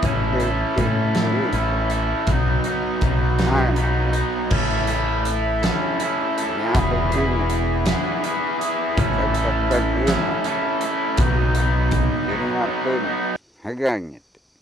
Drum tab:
CC |------|------|x-----|------|
HH |xxxxxx|xxxxxx|-xxxxx|xxxxxx|
SD |---o--|---o--|---o--|---o--|
BD |o-o---|o-o---|o-----|o-----|

CC |------|------|
HH |xxxxxx|xxx---|
SD |---o--|------|
BD |o-----|o-o---|